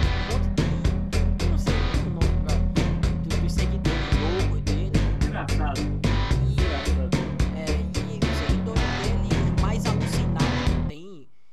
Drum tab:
HH |x-x-x-x-x-x-x-x-|x-x-x-x-x-x-x-x-|x-x-x-x-x-x-x-x-|x-x-x-x-x-x-x-x-|
SD |----o-------o---|----o-------o---|----o-------o---|----o-------o---|
BD |o-----o-------o-|o-----o-------o-|------o-------o-|o-----o-------o-|

HH |x-x-x-x-x-x-x-x-|
SD |----o----o--o---|
BD |o-----o-------o-|